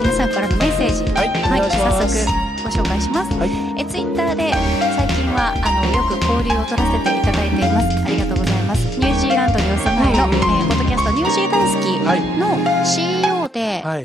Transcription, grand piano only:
X:1
M:4/4
L:1/8
Q:"Swing 16ths" 1/4=107
K:Ebmix
V:1 name="Grand piano"
c2 e2 g =a f2 | b6 z2 | g f2 g b c'2 a | b g2 f4 z |
g f2 g b c'2 d' | b b2 a2 f2 a |]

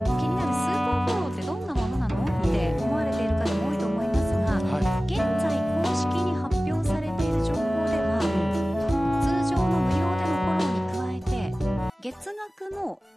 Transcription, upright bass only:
X:1
M:7/8
L:1/16
Q:1/4=88
K:Bm
V:1 name="Upright bass" clef=bass
B,,,2 F,,3 F,,4- F,, F,, B,,,3 | A,,,2 E,,3 E,,4- E,, E,, F,,3 | B,,,2 F,,3 F,,4- F,, F,, ^G,,,3 | A,,,2 E,,3 E,,4- E,, E,, A,,,3 |
B,,,2 F,,3 F,,4- F,, F,, B,,,3 |]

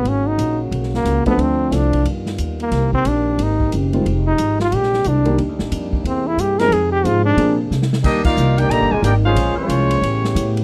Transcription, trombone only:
X:1
M:4/4
L:1/8
Q:"Swing" 1/4=181
K:Eb
V:1 name="Trombone"
_D E2 z2 B,2 _C | C2 D2 z3 B,- | B, C D2 E2 z2 | z E2 F G2 D2 |
z4 C =E G B | A G F D2 z3 | z8 | z8 |]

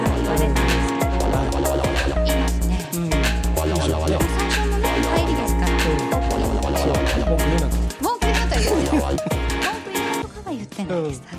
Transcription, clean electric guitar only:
X:1
M:4/4
L:1/16
Q:"Swing 16ths" 1/4=94
K:Bbm
V:1 name="Clean electric guitar"
[DFAB]3 [DFAB]8 [DFAB] z2 [DFAB] z | z3 [DFAB] z6 [DFAB] [DFAB] z2 [DFAB]2- | [DFAB]3 [DFAB]8 [DFAB] z2 [DFAB] z | z3 [DFAB] z6 [DFAB] [DFAB] z2 [DFAB]2 |]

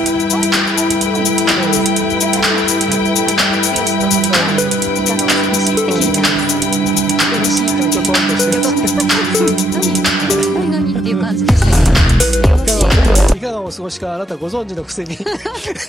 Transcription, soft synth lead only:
X:1
M:4/4
L:1/16
Q:"Swing 16ths" 1/4=126
K:Em
V:1 name="Soft synth lead"
z16 | z16 | z6 B B z8 | A A z12 z2 |
z6 B B z6 A z | z6 G2 z8 | z6 B B z8 |]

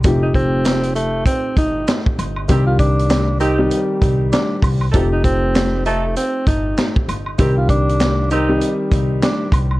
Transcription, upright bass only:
X:1
M:4/4
L:1/8
Q:"Swing 16ths" 1/4=98
K:Cdor
V:1 name="Upright bass" clef=bass
F,,,4 z G,,, z G,,, | C,,4 z C,, z C,, | F,,,4 z G,,, z G,,, | C,,4 z C,, z C,, |]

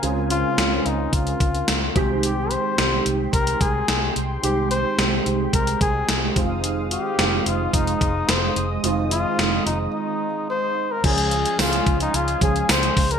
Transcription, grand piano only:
X:1
M:4/4
L:1/8
Q:1/4=109
K:Dblyd
V:1 name="Grand piano"
[D,A,CF]2 [D,A,CF]3 z2 [E,A,CG]- | [E,A,CG] z [E,A,CG]3 z3 | [E,A,CG]2 [E,A,CG]3 z2 [E,A,CF]- | [E,A,CF] z [E,A,CF]3 z3 |
[E,A,CF]2 [E,A,CF]3 z3 | [F,A,DA]2 [F,A,DA]2 z [F,A,DA]2 z |]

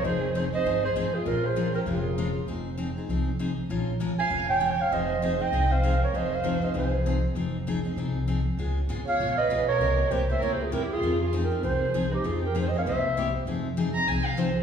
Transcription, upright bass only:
X:1
M:4/4
L:1/8
Q:"Swing" 1/4=197
K:Fm
V:1 name="Upright bass" clef=bass
F,,,4 G,,,2 A,,,2 | B,,,4 F,,,4 | F,,,4 C,,4 | B,,,4 F,,,4 |
F,,,4 C,,4 | F,,,4 C,,4 | F,,,4 C,,4 | D,,2 A,,,2 B,,,2 _C,,2 |
C,,2 C,,2 D,,2 =E,,2 | F,,4 C,,4 | F,,4 C,,4 | F,,,4 C,,4 |]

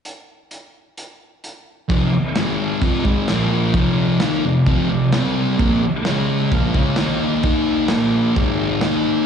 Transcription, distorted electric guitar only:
X:1
M:4/4
L:1/8
Q:1/4=130
K:Fm
V:1 name="Distorted electric guitar" clef=bass
z8 | [F,,C,F,] z [A,,E,A,]2 [F,,C,F,] [A,,E,A,] [B,,F,B,]2 | [F,,C,F,]2 [E,B,E] [F,,C,] [F,,C,F,] [F,,C,] [C,G,C]2 | [B,,F,B,] z [D,A,D]2 [B,,F,B,] [D,A,D] [E,B,E]2 |
[E,B,E]2 [B,,F,B,]2 [A,,E,A,]2 [E,B,E]2 |]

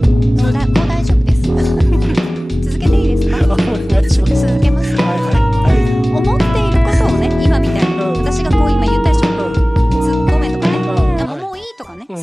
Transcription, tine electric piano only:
X:1
M:4/4
L:1/8
Q:"Swing 16ths" 1/4=85
K:B
V:1 name="Tine electric piano"
[B,,=A,B,=C^CG]4 [E,B,CFG]4 | [F,CDEGA]4 [B,,F,CDc]4 | [B,,=A,B,=C^CG]4 [E,B,CF=G^G]4 | [F,CDEGA]4 [B,,F,CDA]4 |]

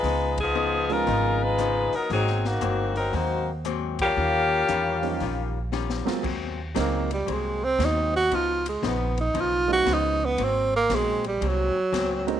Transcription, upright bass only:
X:1
M:4/4
L:1/8
Q:"Swing" 1/4=116
K:Abmix
V:1 name="Upright bass" clef=bass
D,,4 A,,,3 z | A,,,2 =G,,,2 E,,4 | E,,2 _F,,2 B,,,3 z | E,,2 D,,2 C,,2 E,,2 |
D,,2 B,,,2 _C,,2 D,,2 | A,,,2 B,,,2 C,, z D,,2 |]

